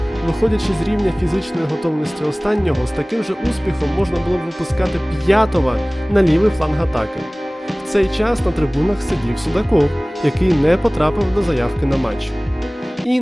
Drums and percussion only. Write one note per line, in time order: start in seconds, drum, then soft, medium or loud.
0.13 snare soft
0.28 ride medium
0.47 kick medium
0.63 snare loud
0.63 ride medium
0.83 ride soft
0.99 ride medium
1.17 kick medium
1.34 ride medium
1.55 snare soft
1.70 ride medium
2.05 snare loud
2.05 ride medium
2.24 ride soft
2.41 ride medium
2.75 kick loud
2.75 ride medium
2.95 ride soft
3.10 ride medium
3.46 snare loud
3.46 ride medium
3.80 snare medium
3.80 ride medium
3.99 kick medium
4.16 ride medium
4.51 open hi-hat medium
4.70 kick loud
4.85 snare loud
4.85 ride medium
5.21 ride medium
5.56 kick loud
5.56 ride medium
5.76 snare soft
5.91 ride medium
6.11 kick loud
6.27 snare loud
6.27 ride medium
6.46 ride soft
6.61 ride medium
6.81 kick loud
6.97 ride medium
7.18 snare soft
7.33 ride medium
7.68 snare loud
7.68 ride medium
7.87 ride soft
8.03 ride medium
8.38 kick loud
8.38 ride medium
8.57 ride soft
8.73 ride medium
9.09 snare loud
9.09 ride medium
9.45 snare medium
9.45 ride medium
9.64 kick medium
9.80 ride medium
10.15 open hi-hat medium
10.35 kick loud
10.50 snare loud
10.50 ride medium
10.86 ride medium
11.21 kick loud
11.21 ride medium
11.41 snare soft
11.57 ride medium
11.76 kick medium
11.92 snare loud
11.92 ride medium
12.11 ride soft
12.27 ride medium
12.47 kick loud
12.62 ride medium
12.83 snare soft
12.98 snare loud
12.98 ride medium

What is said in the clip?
Виходячи з рівня фізичної готовності останнього, з таким же успіхом можна було б випускати п'ятого на лівий фланг атаки. В цей час на трибунах сидів Судаков, який не потрапив до заявки на матч. І